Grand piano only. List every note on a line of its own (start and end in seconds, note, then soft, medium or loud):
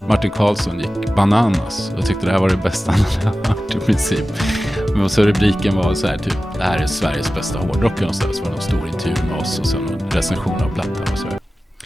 0.12 0.32 A3 medium
0.12 0.32 C#4 medium
0.12 0.32 E4 medium
0.12 0.32 B4 loud
0.47 0.80 A3 medium
0.47 0.80 C#4 medium
0.47 0.80 E4 medium
0.47 0.80 B4 medium
0.83 1.16 A3 medium
0.83 1.16 C#4 medium
0.83 1.16 E4 medium
0.83 1.16 B4 loud
1.19 1.63 A3 medium
1.19 1.63 C#4 medium
1.19 1.63 E4 medium
1.19 1.63 B4 medium
1.66 1.99 A3 medium
1.66 1.99 C#4 medium
1.66 1.99 E4 medium
1.66 1.99 B4 loud
2.02 2.22 A3 medium
2.02 2.22 C#4 medium
2.02 2.22 E4 medium
2.02 2.22 B4 medium
2.38 2.71 A3 medium
2.38 2.71 C#4 medium
2.38 2.71 E4 medium
2.38 2.71 B4 medium
2.73 3.06 A3 medium
2.73 3.06 C#4 medium
2.73 3.06 E4 medium
2.73 3.06 B4 loud
3.09 3.54 A3 medium
3.09 3.54 C#4 medium
3.09 3.54 E4 medium
3.09 3.54 B4 medium
3.57 3.90 A3 medium
3.57 3.90 C#4 medium
3.57 3.90 E4 medium
3.57 3.90 B4 loud
3.93 4.13 A3 medium
3.93 4.13 D4 medium
3.93 4.13 F#4 medium
3.93 4.13 D5 medium
4.28 4.61 A3 medium
4.28 4.61 D4 medium
4.28 4.61 F#4 medium
4.28 4.61 D5 medium
4.64 4.97 A3 medium
4.64 4.97 D4 medium
4.64 4.97 F#4 medium
4.64 4.97 D5 loud
5.00 5.45 A3 medium
5.00 5.44 D4 medium
5.00 5.44 F#4 medium
5.00 5.44 D5 loud
5.47 5.80 A3 medium
5.47 5.80 D4 medium
5.47 5.80 F#4 medium
5.47 5.80 D5 loud
5.83 6.03 A3 medium
5.83 6.03 D4 medium
5.83 6.03 F#4 medium
5.83 6.03 D5 medium
6.19 6.52 A3 medium
6.19 6.52 D4 medium
6.19 6.52 F#4 medium
6.19 6.52 D5 medium
6.54 6.87 A3 loud
6.54 6.87 D4 medium
6.54 6.87 F#4 medium
6.54 6.87 D5 loud
6.90 7.35 A3 medium
6.90 7.35 D4 medium
6.90 7.35 F#4 medium
6.90 7.35 D5 loud
7.38 7.71 A3 loud
7.38 7.71 D4 medium
7.38 7.71 F#4 medium
7.38 7.71 D5 loud
7.73 7.94 G3 medium
7.73 7.94 D4 medium
7.73 7.94 E4 medium
7.73 7.94 B4 loud
8.09 8.42 G3 medium
8.09 8.42 D4 medium
8.09 8.42 E4 medium
8.09 8.42 B4 medium
8.45 8.78 G3 medium
8.45 8.78 D4 medium
8.45 8.78 E4 medium
8.45 8.78 B4 loud
8.81 9.25 E3 medium
8.81 9.25 D4 medium
8.81 9.25 E4 medium
8.81 9.25 B4 loud
9.28 9.61 G3 medium
9.28 9.61 D4 medium
9.28 9.61 E4 medium
9.28 9.61 B4 loud
9.64 9.84 G3 medium
9.64 9.84 D4 medium
9.64 9.84 E4 medium
9.64 9.84 B4 loud
10.00 10.33 G3 medium
10.00 10.33 D4 medium
10.00 10.33 E4 medium
10.00 10.33 B4 medium
10.35 10.68 G3 medium
10.35 10.68 D4 medium
10.35 10.68 E4 medium
10.35 10.68 B4 loud
10.71 10.81 G3 medium
10.71 10.81 D4 medium
10.71 10.81 E4 medium
10.71 10.81 B4 loud
10.83 11.16 G3 medium
10.83 11.16 D4 medium
10.83 11.16 E4 medium
10.83 11.16 B4 medium
11.19 11.38 G3 medium
11.19 11.38 D4 medium
11.19 11.38 E4 medium
11.19 11.38 B4 medium